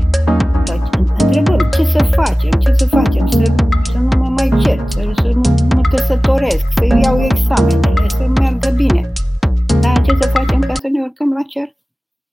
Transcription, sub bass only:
0, 0, Header, 1, 2, 480
1, 0, Start_track
1, 0, Tempo, 530973
1, 844, Time_signature, 4, 2, 24, 8
1, 9757, End_track
2, 0, Start_track
2, 0, Title_t, "Sub bass"
2, 0, Program_c, 0, 38
2, 0, Note_on_c, 0, 39, 93
2, 558, Note_off_c, 0, 39, 0
2, 604, Note_on_c, 0, 34, 84
2, 787, Note_off_c, 0, 34, 0
2, 844, Note_on_c, 0, 39, 95
2, 936, Note_off_c, 0, 39, 0
2, 1084, Note_on_c, 0, 44, 77
2, 1518, Note_off_c, 0, 44, 0
2, 1564, Note_on_c, 0, 39, 95
2, 1998, Note_off_c, 0, 39, 0
2, 2043, Note_on_c, 0, 34, 98
2, 2278, Note_off_c, 0, 34, 0
2, 2284, Note_on_c, 0, 34, 93
2, 2598, Note_off_c, 0, 34, 0
2, 2645, Note_on_c, 0, 34, 92
2, 2735, Note_off_c, 0, 34, 0
2, 2764, Note_on_c, 0, 34, 93
2, 2856, Note_off_c, 0, 34, 0
2, 3003, Note_on_c, 0, 39, 77
2, 3438, Note_off_c, 0, 39, 0
2, 3484, Note_on_c, 0, 34, 97
2, 4398, Note_off_c, 0, 34, 0
2, 4444, Note_on_c, 0, 29, 83
2, 4627, Note_off_c, 0, 29, 0
2, 4683, Note_on_c, 0, 34, 96
2, 4776, Note_off_c, 0, 34, 0
2, 4924, Note_on_c, 0, 39, 78
2, 5358, Note_off_c, 0, 39, 0
2, 5404, Note_on_c, 0, 34, 93
2, 5838, Note_off_c, 0, 34, 0
2, 5884, Note_on_c, 0, 29, 99
2, 6558, Note_off_c, 0, 29, 0
2, 6604, Note_on_c, 0, 34, 93
2, 6696, Note_off_c, 0, 34, 0
2, 6843, Note_on_c, 0, 39, 80
2, 7278, Note_off_c, 0, 39, 0
2, 7323, Note_on_c, 0, 34, 95
2, 8238, Note_off_c, 0, 34, 0
2, 8284, Note_on_c, 0, 29, 83
2, 8467, Note_off_c, 0, 29, 0
2, 8524, Note_on_c, 0, 34, 95
2, 8616, Note_off_c, 0, 34, 0
2, 8764, Note_on_c, 0, 39, 78
2, 9198, Note_off_c, 0, 39, 0
2, 9243, Note_on_c, 0, 34, 96
2, 9678, Note_off_c, 0, 34, 0
2, 9723, Note_on_c, 0, 32, 92
2, 9757, Note_off_c, 0, 32, 0
2, 9757, End_track
0, 0, End_of_file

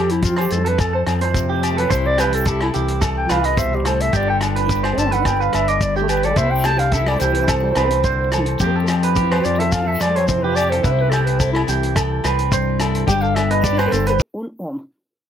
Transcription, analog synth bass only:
0, 0, Header, 1, 2, 480
1, 0, Start_track
1, 0, Key_signature, 0, "major"
1, 0, Tempo, 558659
1, 1645, Time_signature, 4, 2, 24, 8
1, 12218, End_track
2, 0, Start_track
2, 0, Title_t, "Analog synth bass"
2, 0, Program_c, 0, 38
2, 0, Note_on_c, 0, 41, 94
2, 408, Note_off_c, 0, 41, 0
2, 446, Note_on_c, 0, 41, 85
2, 891, Note_off_c, 0, 41, 0
2, 919, Note_on_c, 0, 41, 90
2, 1607, Note_off_c, 0, 41, 0
2, 1639, Note_on_c, 0, 36, 104
2, 2327, Note_off_c, 0, 36, 0
2, 2370, Note_on_c, 0, 36, 85
2, 2812, Note_off_c, 0, 36, 0
2, 2842, Note_on_c, 0, 36, 95
2, 3528, Note_off_c, 0, 36, 0
2, 3553, Note_on_c, 0, 31, 102
2, 4243, Note_off_c, 0, 31, 0
2, 4275, Note_on_c, 0, 31, 86
2, 4723, Note_off_c, 0, 31, 0
2, 4763, Note_on_c, 0, 31, 95
2, 5447, Note_off_c, 0, 31, 0
2, 5470, Note_on_c, 0, 36, 95
2, 6160, Note_off_c, 0, 36, 0
2, 6196, Note_on_c, 0, 36, 93
2, 6643, Note_off_c, 0, 36, 0
2, 6672, Note_on_c, 0, 36, 93
2, 7361, Note_off_c, 0, 36, 0
2, 7394, Note_on_c, 0, 41, 95
2, 8083, Note_off_c, 0, 41, 0
2, 8125, Note_on_c, 0, 41, 93
2, 8568, Note_off_c, 0, 41, 0
2, 8596, Note_on_c, 0, 41, 91
2, 9285, Note_off_c, 0, 41, 0
2, 9318, Note_on_c, 0, 36, 102
2, 10007, Note_off_c, 0, 36, 0
2, 10042, Note_on_c, 0, 36, 90
2, 10489, Note_off_c, 0, 36, 0
2, 10524, Note_on_c, 0, 36, 92
2, 11211, Note_off_c, 0, 36, 0
2, 11239, Note_on_c, 0, 31, 95
2, 11929, Note_off_c, 0, 31, 0
2, 11967, Note_on_c, 0, 31, 100
2, 12218, Note_off_c, 0, 31, 0
2, 12218, End_track
0, 0, End_of_file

